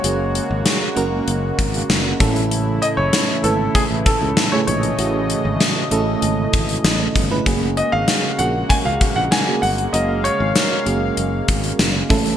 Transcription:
Already playing: C#3 G#3 A#3 C#4 F#4 G#4 A#4 C#5
0.03 F#1 A#3 C#4 F#4 G#4, closed hi-hat
0.35 closed hi-hat
0.51 G#1
0.66 snare, closed hi-hat
0.96 F#1 A#3 C#4 F#4 A#4, closed hi-hat
1.28 F#1, closed hi-hat
1.59 G#1, kick, closed hi-hat
1.74 closed hi-hat
1.89 F#1, snare, closed hi-hat
2.20 A1 A2 E3 A3 C#4 E4 A4, kick, closed hi-hat
2.36 closed hi-hat
2.51 closed hi-hat
2.82 D#5, closed hi-hat
2.97 F#1 C#5
3.13 snare, closed hi-hat
3.43 G#1 A3 C#4 E4 A4 B4, closed hi-hat
3.75 G#4, kick, closed hi-hat
3.91 A1
4.06 A4, kick, closed hi-hat
4.22 C#2
4.37 snare, closed hi-hat
4.52 A3 C#4 E4 G#4 C#5
4.67 A#1 A2 C#5 D#5, closed hi-hat
4.83 closed hi-hat
4.98 A1 A3 C#4 E4 F#4, closed hi-hat
5.30 closed hi-hat
5.45 G#1
5.60 snare, closed hi-hat
5.91 A1 A3 C#4 E4 A4, closed hi-hat
6.22 G#1, closed hi-hat
6.53 G#1, kick, closed hi-hat
6.69 closed hi-hat
6.84 A1, snare, closed hi-hat
7.15 G1, kick, closed hi-hat
7.30 A3 C#4 E4 B4
7.46 F#1 G#3 A#3 C#4 F#4 G#4, kick, closed hi-hat
7.77 D#5, closed hi-hat
7.92 G#1 F5
8.08 snare, closed hi-hat
8.39 A#1 A#3 C#4 F#4 G#4 F#5, closed hi-hat
8.69 G#5, kick, closed hi-hat
8.85 C#2 F5
9.01 kick, closed hi-hat
9.16 A#1 F#5
9.31 G#5, snare, closed hi-hat
9.47 A#3 C#4 F#4 G#4
9.62 G1 F#5, open hi-hat
9.78 closed hi-hat
9.93 F#1 A#3 C#4 F#4 A#4 D#5 F5, closed hi-hat
10.24 C#5, closed hi-hat
10.40 G#1
10.56 snare, closed hi-hat
10.86 F#1 A#3 C#4 F#4 G#4, closed hi-hat
11.17 F#1, closed hi-hat
11.48 G#1, kick, closed hi-hat
11.64 closed hi-hat
11.79 F#1, snare, closed hi-hat
12.09 A1 A2 E3 A3 C#4 E4 A4, kick, open hi-hat
12.26 closed hi-hat

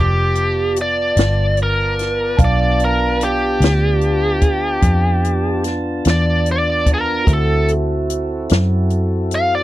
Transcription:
Already playing: F1 B3 F4 D5 F5 A5
0.00 G4
0.35 closed hi-hat
0.76 closed hi-hat
0.81 D5
1.17 G1, snare, closed hi-hat
1.57 closed hi-hat
1.63 A#4
1.99 snare, closed hi-hat
2.37 B1 B3 D5 F5 A5, kick, closed hi-hat
2.42 B3 D4 F4 D5 A5
2.80 closed hi-hat
2.85 A#4
3.21 G4, closed hi-hat
3.60 D2, snare, closed hi-hat
4.01 closed hi-hat
4.41 kick, closed hi-hat
4.82 F2, kick, closed hi-hat
5.25 closed hi-hat
5.64 snare, closed hi-hat
6.05 E2, snare, closed hi-hat
6.10 D5
6.46 closed hi-hat
6.52 D5
6.86 kick, closed hi-hat
6.94 A#4
7.24 D2 C4 E4 F#4 A4 C5 E5, kick, closed hi-hat
7.34 A4
7.68 closed hi-hat
8.10 closed hi-hat
8.49 F#2, snare, closed hi-hat
8.90 closed hi-hat
9.31 closed hi-hat
9.35 F5
9.55 D5

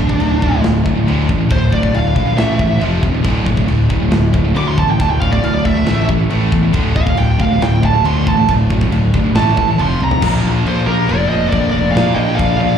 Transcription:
Already playing: D1 D2 A2 D3 A3 D4 F4
0.09 D2 A2, kick
0.19 D1 D2 A2, crash
0.42 D1 D2 A2, kick
0.54 D2 A2
0.63 D1 D2 A2, snare, crash
0.86 D1 D2 A2, kick
0.97 D2 A2
1.07 D2 A2 D3, crash
1.29 A1 D2 A2, kick
1.40 D2 A2
1.50 D1 D2 A2 D3 A3 F4 C5, kick, crash
1.72 D1 D2 A2 D5, kick
1.83 D2 A2, kick
1.94 D1 D2 A2 F5, crash
2.16 A#1 D2 A2, kick
2.27 D2 A2
2.38 A1 A2 E3 A3 E5, snare, crash
2.59 A1 A2 E3, kick
2.70 A2 E3
2.81 F1 F2 C3 F3, crash
3.03 D#1 F2 C3, kick
3.14 F2 C3
3.24 D1 D2 A2 D3 A3 F4, kick, crash
3.46 D2 A2, kick
3.57 D2 A2, kick
3.68 D1 D2 A2, crash
3.90 D1 D2 A2, kick
4.02 D2 A2
4.11 D1 D2 A2, snare, crash
4.33 D1 D2 A2, kick
4.45 D2 A2
4.55 D2 A2 D3 D6, crash
4.68 C6
4.77 A1 D2 A2 A5, kick
4.89 D2 A2 G5
4.99 D1 D2 A2 D3 A3 F4 A5, kick, crash
5.10 G5
5.20 D1 D2 A2 F5, kick
5.32 D2 A2 D5, kick
5.42 D1 D2 A2 F5, crash
5.55 D5
5.64 D2 A2 E5, kick
5.75 D2 A2
5.86 A1 A2 E3 A3, snare, crash
6.08 A1 A2 E3, kick
6.19 A2 E3
6.30 A1 A2 E3 A3, crash
6.51 E2 A2 E3, kick
6.63 A2 E3
6.73 D1 D2 A2 D3 A3, kick, crash
6.77 F4
6.95 D2 A2 F5, kick
7.07 D2 A2, kick
7.17 D1 D2 A2 G5, crash
7.39 D1 D2 A2 F5, kick
7.51 D2 A2
7.61 D1 D2 A2 G5, snare, crash
7.83 D1 D2 A2 A5, kick
7.93 D2 A2
8.05 D2 A2 D3 C6, crash
8.26 A1 D2 A2 A5, kick
8.37 D2 A2
8.48 D1 D2 A2 D3 A3 F4, kick, crash
8.70 D1 D2 A2, kick
8.81 D2 A2, kick
8.92 D1 D2 A2, crash
9.14 G1 D2 A2, kick
9.24 D2 A2
9.35 A1 A2 E3 A3 A5, snare, crash
9.57 A1 A2 E3, kick
9.68 A2 E3
9.78 F1 F2 C3 F3 C6, crash
10.00 C2 F2 C3 A#5, high tom
10.11 F2 C3, floor tom
10.21 A#1 A#2 F3 A#3 D4 F4, kick, crash, china
10.25 A#4
10.45 A#1
10.66 A#1 F4 C5, china
10.86 A#1 A#2 F3 A#3 G4 A#4
11.07 F1 A#2 F3 A#4 D5, china
11.12 A#3
11.29 F1 C5 D#5
11.49 A#1 A#4 D5, kick, china
11.70 F1 A#4 D5
11.92 A#1 A#2 D5 F5
11.96 F3 A#3 D4 F4 A#4, snare, china
12.15 A#1 D#5 G5
12.35 D5 F5
12.39 A#1, kick, china
12.57 A#1 A#3 D5 F5
12.62 A#2 F3

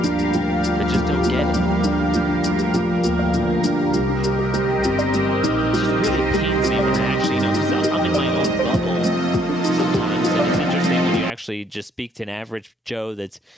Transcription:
Already playing: F3 G3 A#3 G4 A#4 F5, riser
0.04 D2 G3 D4, shaker
0.19 shaker
0.34 F3 F4, shaker
0.50 D4
0.64 F4, shaker
0.80 G4
0.94 F3 G4, shaker
1.24 A#3 F4, shaker
1.39 D5
1.54 F3, shaker
1.69 G5
1.84 G3 D4, shaker
2.14 F3 F4, shaker
2.29 D4
2.44 D2 F4, shaker
2.59 G4, shaker
2.74 F3 G4, shaker
3.04 D2 A#3 F4, shaker
3.19 D5
3.34 F3, shaker
3.49 G5
3.64 G3 D4, shaker
3.93 C2 G3 C4 F4 G4 D#5, shaker
4.09 D4
4.24 G4, shaker
4.39 G4
4.54 G3 G4, shaker
4.84 G1 C4 F4, shaker
4.99 D5, shaker
5.14 G3, shaker
5.29 G5
5.43 A#1 G3 D#4, shaker
5.73 G3 F4, shaker
5.89 D4
6.03 C2 G4, shaker
6.19 G4
6.33 G3 G4, shaker
6.63 C4 F4, shaker
6.79 D5
6.94 G3, shaker
7.09 G5
7.23 G1 G3 D#4, shaker
7.39 shaker
7.54 G3 F4, shaker
7.69 D4
7.83 D#4 G4, shaker
7.99 F2 G5
8.13 A#1 G4 D5, shaker
8.44 C2 G3 G4, shaker
8.59 C5
8.73 F1 F3 F4 A4, kick, shaker
8.89 G5
9.04 G3 C4, shaker
9.34 F3 F4, kick, shaker
9.49 D4
9.64 C2 D#4, shaker
9.79 G4, shaker
9.94 F3 G4, kick, shaker
10.24 F4, shaker
10.39 D5
10.54 F3, kick, shaker
10.69 G5
10.84 G3 C4, shaker
11.13 F3 F4, kick, shaker

